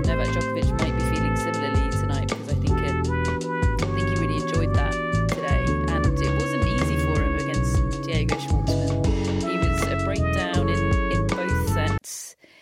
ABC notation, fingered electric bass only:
X:1
M:4/4
L:1/16
Q:"Swing 16ths" 1/4=80
K:Elyd
V:1 name="Fingered electric bass" clef=bass
=A,,,2 z =C,, B,,,2 A,,, z3 =G,,,2 z F,,, E,,,2- | E,,,2 z =A,,, =G,,,2 A,,, z G,,,2 z A,,, z B,,, =D,,2 | C,,2 z B,,, D,,2 C,, z B,,,2 z A,,, z G,,, =G,,,2 | [K:F#dor] F,,,2 z E,,, F,,,2 E,,, z F,,,2 z G,,, z E,,, =G,,,2 |]